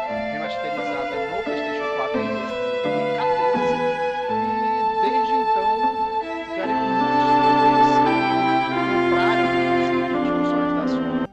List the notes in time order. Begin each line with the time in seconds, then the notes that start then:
0.07 A2 D5 F5
0.44 C5
0.78 D4 B4
1.12 A4
1.46 D4 A4 E5
1.80 D5
2.14 A2 C4 C5 E5
2.50 B4
2.84 D2 D4 F5
3.19 A5
3.54 E2 B3 G#5
4.27 A2 A4 A5
5.06 C4
5.83 C4
6.23 E4 E5
6.63 C3 C4 A4 A5
7.00 D4
8.05 E4 G4 G5
8.73 C3 F4 F5
9.44 C4
10.14 F2 D4
10.83 E2 C4